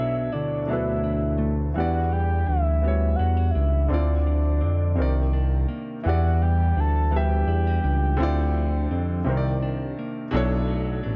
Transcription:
Already playing: B1 B2 F#3 D4 E4 A4 C#5 E5
0.32 D2 E4 D5
0.67 B2 F#3 A3 D4 E4 E5
0.72 A4 B4
1.04 D4
1.39 A3
1.74 E2 E3 B3 E4 F#5
1.78 G4 D5
2.12 G3 G5
2.46 D2 D4 E5
2.82 E3 G3 B3 F#4
2.86 G3 C#5
3.16 E4 F#5
3.20 E2
3.37 F#4
3.47 F#5
3.51 E5
3.55 C#2 D4
3.88 D2 D3 C4 E4 D5
3.93 F4 D5
4.27 F3
4.61 F2 C4
4.95 C2 C3 D#3 C4
5.00 A#4 D5
5.33 D4
5.68 A#3
6.03 E2 E3 B3 E4 F#5
6.08 G4 D5
6.42 G3 G5
6.77 D2 D4 A5
7.11 E3 G3 B3 E4
7.15 G3 E5 G5
7.48 E2 E4
7.67 F#4
7.84 C#2 D4
8.17 D2 D3 C4 E4
8.22 F4 D5
8.55 F3
8.91 F2 C4
9.24 C2 C3 D#3 C4
9.29 A#4 C5
9.37 D5
9.62 D4
9.99 A#3
10.31 B1 B2 F#3 D4 E4
10.35 A4 C#5
10.68 A3
11.03 A1 D4

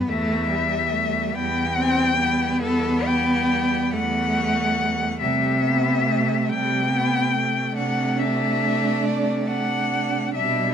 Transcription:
Already playing: B3
0.08 E2 A3 E5
0.50 G3
0.92 A3
1.34 E2 B3 G5
1.75 G3 C4
2.19 B3
2.62 E2 A4
3.05 G3 G5
3.93 E2 A3 F#5
4.36 G3
5.20 C3 G3 A3 E5
5.64 A3 B3
6.07 A3
6.49 C3 G3 G5
6.89 A3 B3
7.34 A3
7.75 C3 D4 F#5
8.18 D4 E5
9.04 C3 D5
9.47 D4 F#5
10.34 B2 G3 D4 E5

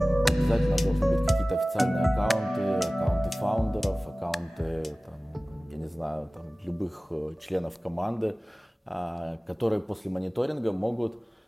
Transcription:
Already playing: G1 B4 C#5
0.00 D5
0.25 G#1 D3 F3 B3 B4, finger snap, closed hi-hat
0.78 closed hi-hat
1.02 C#5
1.28 E5, kick, closed hi-hat
1.79 C3 G3 B3 F#5, closed hi-hat
2.04 E5, kick
2.30 D5, finger snap, closed hi-hat
2.81 E5, closed hi-hat
3.07 kick
3.32 closed hi-hat
3.58 kick
3.83 kick, closed hi-hat
4.34 finger snap, closed hi-hat
4.60 kick
4.85 closed hi-hat
5.35 C#3 D3 A3 A4, kick
6.36 D5
7.12 C#5
7.38 D5
9.18 snare

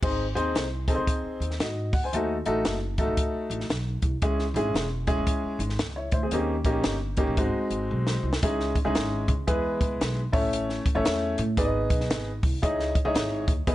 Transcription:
0.03 G#1 C4 D#4 G#4 C5, kick, crash
0.35 D#2 C4 D#4 G#4 C5, closed hi-hat
0.54 C2, snare, closed hi-hat
0.88 C4 D#4 G#4 A4, kick, closed hi-hat
0.95 C#2 C5
1.07 kick, closed hi-hat
1.24 muted upright bass stroke
1.40 D#2, closed hi-hat
1.51 snare
1.60 G#2 F#4 D#5, snare, closed hi-hat
1.93 D#2 F#5, kick, open hi-hat
2.04 C5 G#5
2.13 D#2 A3 D#4 F#4 A4, closed hi-hat
2.46 A1 A3 D#4 F#4 A4, closed hi-hat
2.65 F#1, snare, closed hi-hat
2.98 A3 D#4 F#4 A4, kick, closed hi-hat
3.08 G#1
3.17 kick, closed hi-hat
3.34 muted upright bass stroke
3.50 A1, closed hi-hat
3.60 snare
3.69 B1, snare, closed hi-hat
4.02 C2, kick, closed hi-hat
4.22 C#2 G#3 C#4 E4 G#4, kick, closed hi-hat
4.39 snare
4.54 G#1 G#3 C#4 E4 G#4, closed hi-hat
4.74 E1, snare, closed hi-hat
5.07 G#3 C#4 E4 G#4, kick, closed hi-hat
5.17 F#1
5.27 kick, closed hi-hat
5.44 muted upright bass stroke
5.59 G#1, closed hi-hat
5.69 snare
5.79 C#2, snare, closed hi-hat
5.96 E4 C#5
6.11 D2 E4 C5, kick, closed hi-hat
6.23 C4 G#4
6.31 D#2 A#3 C#4 D#4 G4, closed hi-hat
6.64 A#1 A#3 C#4 D#4 G4, kick, closed hi-hat
6.84 G1, snare, closed hi-hat
7.17 A#3 C#4 D#4 G4, kick, closed hi-hat
7.27 A#1
7.37 G#1 G#3 C4 D#4 F#4, kick, closed hi-hat
7.54 muted upright bass stroke
7.70 G#1, closed hi-hat
7.91 B1
8.07 snare
8.23 C2
8.33 snare
8.43 C#2 G#3 C#4 D#4 E4 G#4, kick, closed hi-hat
8.60 snare
8.76 kick, closed hi-hat
8.85 C#2 G#3 C#4 D#4 E4 G#4
8.95 G#1, snare, closed hi-hat
9.28 C#3, kick, closed hi-hat
9.47 E2 G#3 B3 E4 G#4 B4, kick, closed hi-hat
9.81 C#2, kick, closed hi-hat
10.00 B1, snare, closed hi-hat
10.32 A1 A3 C#4 E4 A4 C#5, kick, open hi-hat
10.53 closed hi-hat
10.69 snare
10.86 kick, closed hi-hat
10.95 A1 A3 C#4 E4 A4 C#5
11.05 E2, snare, closed hi-hat
11.38 A2, closed hi-hat
11.57 G#1 B3 D#4 G#4 B4 D5, kick, closed hi-hat
11.65 D#5
11.90 B1, kick, closed hi-hat
12.01 snare
12.10 G#1, snare, closed hi-hat
12.43 C2, kick, open hi-hat
12.62 C#2 D#4 E4 G#4 C#5 D#5, kick, closed hi-hat
12.80 snare
12.95 kick, closed hi-hat
13.05 C#2 D#4 E4 G#4 C#5 D#5
13.14 G#1, snare, closed hi-hat
13.48 D#2, kick, closed hi-hat
13.67 E2 B3 E4 G#4 B4 D#5, kick, closed hi-hat

